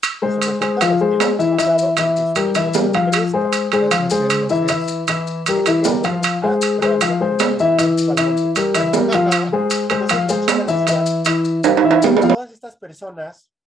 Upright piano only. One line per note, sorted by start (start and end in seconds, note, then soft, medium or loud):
0.22 0.54 G#3 medium
0.22 0.54 G#4 medium
0.22 0.54 C5 medium
0.61 0.77 G#3 medium
0.61 0.77 G#4 medium
0.61 0.77 C5 medium
0.81 0.97 F3 medium
0.81 0.97 F4 medium
0.81 0.97 F5 medium
1.01 1.32 G#3 medium
1.01 1.33 G#4 medium
1.01 1.33 C5 medium
1.39 1.55 E3 medium
1.39 1.55 E4 medium
1.39 1.55 E5 medium
1.58 1.90 E3 medium
1.58 1.90 E4 medium
1.58 1.90 E5 medium
1.98 2.29 E3 medium
1.98 2.30 E4 medium
1.98 2.30 E5 medium
2.36 2.52 G3 medium
2.36 2.52 G4 medium
2.36 2.52 A#4 medium
2.55 2.71 E3 medium
2.55 2.72 E4 medium
2.55 2.72 E5 medium
2.75 2.91 G3 medium
2.75 2.91 G4 medium
2.75 2.91 A#4 medium
2.94 3.26 F3 medium
2.94 3.26 F4 medium
2.94 3.26 F5 medium
3.33 3.65 G#3 medium
3.33 3.65 G#4 medium
3.33 3.65 C5 medium
3.73 3.88 G#3 medium
3.73 3.88 G#4 medium
3.73 3.89 C5 medium
3.91 4.07 F3 medium
3.91 4.07 F4 medium
3.91 4.07 F5 medium
4.11 4.43 G#3 medium
4.11 4.42 G#4 medium
4.11 4.43 C5 medium
4.50 4.65 E3 medium
4.50 4.65 E4 medium
4.50 4.66 E5 medium
4.69 5.00 E3 medium
4.69 5.01 E4 medium
4.69 5.01 E5 medium
5.08 5.39 E3 medium
5.08 5.40 E4 medium
5.08 5.40 E5 medium
5.48 5.63 G3 medium
5.48 5.63 G4 medium
5.48 5.63 A#4 medium
5.66 5.82 E3 medium
5.66 5.82 E4 medium
5.66 5.82 E5 medium
5.86 6.01 G3 medium
5.86 6.01 G4 medium
5.86 6.01 A#4 medium
6.04 6.35 F3 medium
6.04 6.36 F4 medium
6.04 6.36 F5 medium
6.43 6.75 G#3 medium
6.43 6.74 G#4 medium
6.43 6.75 C5 medium
6.81 6.97 G#3 medium
6.81 6.98 G#4 medium
6.81 6.98 C5 medium
7.01 7.17 F3 medium
7.01 7.17 F4 medium
7.01 7.17 F5 medium
7.20 7.52 G#3 medium
7.20 7.52 G#4 medium
7.20 7.52 C5 medium
7.60 7.75 E3 medium
7.60 7.75 E4 medium
7.60 7.75 E5 medium
7.78 8.09 E3 medium
7.78 8.10 E4 medium
7.78 8.10 E5 medium
8.17 8.48 E3 medium
8.17 8.48 E4 medium
8.17 8.49 E5 medium
8.56 8.72 G3 medium
8.56 8.72 G4 medium
8.56 8.72 A#4 medium
8.75 8.90 E3 medium
8.75 8.91 E4 medium
8.75 8.91 E5 medium
8.95 9.10 G3 medium
8.95 9.10 G4 medium
8.95 9.11 A#4 medium
9.14 9.45 F3 medium
9.14 9.45 F4 medium
9.14 9.46 F5 medium
9.52 9.84 G#3 medium
9.52 9.84 G#4 medium
9.52 9.84 C5 medium
9.90 10.06 G#3 medium
9.90 10.06 G#4 medium
9.90 10.06 C5 medium
10.10 10.26 F3 medium
10.10 10.26 F4 medium
10.10 10.26 F5 medium
10.29 10.61 G#3 medium
10.29 10.61 G#4 medium
10.29 10.61 C5 medium
10.68 10.83 E3 medium
10.68 10.83 E4 medium
10.68 10.84 E5 medium
10.88 11.19 E3 medium
10.88 11.19 E4 medium
10.88 11.19 E5 medium
11.26 11.57 E3 medium
11.26 11.58 E4 medium
11.26 11.58 E5 medium
11.65 11.81 G3 medium
11.65 11.81 G4 medium
11.65 11.81 A#4 medium
11.84 11.99 E3 medium
11.84 12.00 E4 medium
11.84 12.00 E5 medium
12.03 12.19 G3 medium
12.03 12.19 G4 medium
12.03 12.19 A#4 medium
12.23 12.35 F3 medium
12.23 12.35 F4 medium
12.23 12.35 F5 medium